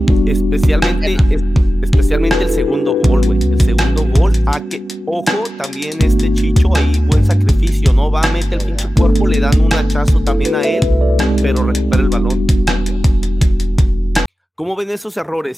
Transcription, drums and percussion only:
0.08 kick loud
0.63 kick medium
0.82 cross-stick medium
1.19 kick medium
1.56 kick medium
1.93 kick loud
2.31 cross-stick loud
3.04 kick loud
3.04 closed hi-hat medium
3.23 closed hi-hat soft
3.41 closed hi-hat soft
3.60 kick medium
3.60 closed hi-hat medium
3.78 cross-stick medium
3.78 closed hi-hat medium
3.98 closed hi-hat soft
4.15 kick medium
4.15 closed hi-hat medium
4.34 closed hi-hat soft
4.53 closed hi-hat medium
4.71 closed hi-hat soft
4.90 closed hi-hat medium
5.26 cross-stick loud
5.26 closed hi-hat medium
5.45 closed hi-hat soft
5.64 closed hi-hat medium
5.73 closed hi-hat medium
5.82 closed hi-hat medium
5.92 closed hi-hat medium
6.01 kick loud
6.01 closed hi-hat medium
6.19 closed hi-hat soft
6.38 closed hi-hat soft
6.56 kick medium
6.56 closed hi-hat medium
6.75 cross-stick medium
6.75 closed hi-hat medium
6.94 closed hi-hat medium
7.12 kick loud
7.12 closed hi-hat medium
7.31 closed hi-hat soft
7.49 kick medium
7.49 closed hi-hat medium
7.67 closed hi-hat soft
7.86 kick loud
7.86 closed hi-hat medium
8.23 cross-stick loud
8.23 closed hi-hat medium
8.42 closed hi-hat medium
8.60 closed hi-hat soft
8.79 closed hi-hat medium
8.97 kick loud
8.97 closed hi-hat medium
9.16 closed hi-hat soft
9.34 closed hi-hat soft
9.52 kick medium
9.52 closed hi-hat medium
9.71 cross-stick loud
9.71 closed hi-hat medium
9.90 closed hi-hat soft
10.08 kick loud
10.08 closed hi-hat medium
10.27 closed hi-hat soft
10.45 closed hi-hat medium
10.63 closed hi-hat soft
10.82 kick loud
10.82 closed hi-hat medium
11.19 cross-stick loud
11.19 closed hi-hat medium
11.38 closed hi-hat soft
11.56 closed hi-hat soft
11.75 closed hi-hat medium
11.93 kick loud
11.93 closed hi-hat medium
12.12 closed hi-hat medium
12.30 closed hi-hat soft
12.49 kick medium
12.49 closed hi-hat medium
12.67 cross-stick medium
12.67 closed hi-hat medium
12.86 closed hi-hat medium
13.04 kick loud
13.04 closed hi-hat medium
13.23 closed hi-hat soft
13.41 kick medium
13.41 closed hi-hat medium
13.60 closed hi-hat soft
13.78 kick medium
13.78 closed hi-hat medium
14.15 cross-stick loud
14.15 closed hi-hat medium

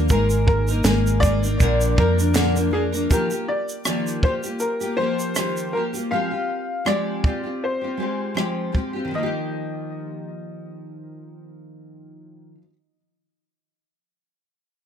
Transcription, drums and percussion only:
0.09 kick loud
0.09 shaker medium
0.30 shaker medium
0.48 kick loud
0.68 shaker soft
0.84 snare loud
0.84 clap medium
0.84 shaker medium
1.07 shaker medium
1.23 kick loud
1.23 shaker medium
1.44 shaker soft
1.60 kick medium
1.60 shaker medium
1.81 shaker soft
1.98 kick loud
2.19 shaker medium
2.35 snare loud
2.35 clap medium
2.35 shaker medium
2.56 shaker medium
2.94 shaker medium
3.11 kick medium
3.11 shaker medium
3.31 shaker soft
3.69 shaker soft
3.85 cross-stick loud
3.85 shaker medium
4.07 shaker soft
4.23 kick medium
4.43 shaker soft
4.60 shaker soft
4.81 shaker soft
5.19 shaker soft
5.35 cross-stick medium
5.35 shaker medium
5.57 shaker soft
5.94 shaker soft
6.86 cross-stick loud
7.24 kick medium
8.37 cross-stick medium
8.75 kick medium

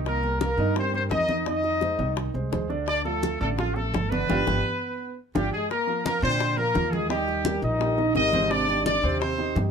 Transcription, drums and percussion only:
0.06 high bongo medium
0.06 high conga soft
0.23 high conga soft
0.41 high bongo medium
0.41 high conga medium
0.59 high conga soft
0.76 high bongo medium
0.76 high conga soft
0.94 high conga soft
1.11 high bongo medium
1.11 low bongo medium
1.11 high conga medium
1.29 high conga medium
1.46 high bongo medium
1.46 high conga soft
1.64 high bongo soft
1.64 high conga soft
1.81 high bongo medium
1.81 high conga medium
1.99 high bongo soft
1.99 high conga soft
2.17 high bongo medium
2.17 high conga soft
2.35 high conga soft
2.53 high bongo medium
2.53 low bongo medium
2.53 high conga medium
2.70 high bongo soft
2.70 high conga soft
2.88 high bongo medium
2.88 high conga soft
3.05 high conga soft
3.23 high bongo medium
3.23 high conga medium
3.41 high conga soft
3.59 high bongo medium
3.59 high conga soft
3.76 high conga soft
3.94 high bongo medium
3.94 low bongo medium
3.94 high conga medium
4.12 high conga medium
4.29 low bongo medium
4.29 high conga medium
4.47 low bongo loud
4.47 high conga loud
5.36 low bongo loud
5.36 high conga medium
5.70 high bongo medium
5.70 high conga soft
5.88 high bongo soft
5.88 high conga soft
6.05 high bongo medium
6.05 high conga loud
6.23 high bongo soft
6.23 high conga soft
6.41 high bongo medium
6.41 high conga soft
6.58 high bongo soft
6.58 high conga soft
6.75 high bongo soft
6.75 low bongo medium
6.75 high conga medium
6.93 high conga medium
7.10 high bongo medium
7.10 high conga soft
7.28 high bongo soft
7.28 high conga soft
7.45 high bongo medium
7.45 high conga loud
7.63 high bongo soft
7.63 high conga soft
7.81 high bongo medium
7.81 high conga soft
7.98 high bongo soft
7.98 high conga soft
8.15 high bongo soft
8.15 low bongo medium
8.15 high conga soft
8.33 high conga medium
8.51 high bongo medium
8.51 high conga soft
8.69 high bongo soft
8.69 high conga soft
8.86 high bongo medium
8.86 high conga medium
9.04 high bongo soft
9.04 high conga soft
9.21 high bongo medium
9.21 high conga soft
9.38 high bongo soft
9.38 high conga soft
9.56 high bongo soft
9.56 low bongo medium
9.56 high conga medium

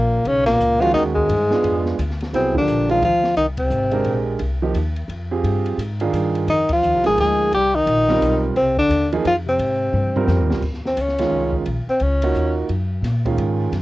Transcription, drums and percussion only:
0.25 ride medium
0.46 snare medium
0.46 ride medium
0.60 hi-hat pedal medium
0.82 ride soft
0.95 snare soft
0.95 ride medium
1.16 kick soft
1.29 ride medium
1.51 snare medium
1.64 ride medium
1.86 snare soft
1.99 hi-hat pedal medium
1.99 ride medium
2.10 snare soft
2.20 snare soft
2.20 ride soft
2.34 snare soft
2.34 ride medium
2.54 kick medium
2.68 hi-hat pedal soft
2.68 ride medium
2.89 ride soft
3.02 ride medium
3.24 snare soft
3.37 ride medium
3.57 kick medium
3.57 ride medium
3.70 hi-hat pedal medium
3.91 ride soft
4.04 ride soft
4.39 ride medium
4.74 hi-hat pedal soft
4.74 ride medium
4.96 ride soft
5.09 ride soft
5.44 ride medium
5.66 ride soft
5.79 hi-hat pedal medium
5.79 ride medium
6.00 ride soft
6.13 hi-hat pedal medium
6.13 ride medium
6.35 ride soft
6.48 ride medium
6.69 kick medium
6.69 ride medium
6.83 hi-hat pedal medium
7.04 snare soft
7.04 ride soft
7.18 ride medium
7.52 ride medium
7.87 hi-hat pedal soft
7.87 ride medium
8.08 snare medium
8.08 ride soft
8.22 hi-hat pedal medium
8.22 ride medium
8.56 ride medium
8.77 kick medium
8.91 hi-hat pedal medium
8.91 ride medium
9.12 ride soft
9.25 ride medium
9.59 ride medium
9.94 floor tom soft
10.16 floor tom medium
10.28 snare medium
10.28 hi-hat pedal medium
10.51 snare medium
10.62 kick medium
10.62 crash medium
10.74 snare soft
10.86 snare soft
10.97 hi-hat pedal medium
10.97 ride medium
11.08 snare soft
11.19 snare soft
11.19 ride medium
11.53 kick medium
11.66 ride soft
12.00 ride soft
12.22 ride medium
12.34 hi-hat pedal medium
12.69 ride soft
13.04 snare soft
13.04 hi-hat pedal medium
13.04 ride medium
13.25 kick soft
13.25 ride soft
13.38 ride medium
13.73 snare soft
13.73 ride medium

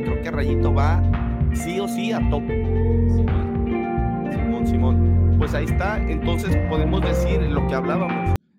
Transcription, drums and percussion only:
0.07 kick loud
0.07 cabasa medium
0.23 cabasa soft
0.34 kick medium
0.50 cabasa medium
0.61 cabasa medium
0.77 cabasa soft
1.04 cabasa medium
1.14 kick loud
1.14 clap medium
1.14 cabasa medium
1.30 cabasa soft
1.41 kick medium
1.57 cabasa medium
1.68 cabasa soft
1.84 cabasa soft
2.11 cabasa medium
2.21 kick loud
2.21 cabasa medium
2.38 cabasa soft
2.48 kick medium
2.64 cabasa medium
2.76 cabasa soft
2.91 cabasa soft
3.18 cabasa medium
3.28 kick loud
3.28 clap medium
3.28 cabasa soft
3.45 cabasa soft
3.55 kick medium
3.71 cabasa medium
3.83 cabasa soft
3.98 cabasa soft
4.25 cabasa medium
4.36 kick loud
4.36 cabasa medium
4.52 cabasa soft
4.63 kick medium
4.78 cabasa medium
4.90 cabasa soft
5.05 cabasa soft
5.32 cabasa medium
5.43 kick loud
5.43 clap medium
5.43 cabasa medium
5.59 cabasa soft
5.69 kick loud
5.86 cabasa medium
5.97 cabasa medium
6.13 cabasa soft
6.39 cabasa medium
6.50 kick loud
6.50 cabasa medium
6.66 cabasa soft
6.93 cabasa medium
7.03 clap loud
7.03 cabasa medium
7.19 cabasa soft
7.45 kick loud
7.45 cabasa medium
7.57 cabasa medium
7.73 cabasa soft
7.99 cabasa medium
8.10 clap loud
8.10 cabasa medium
8.26 cabasa soft

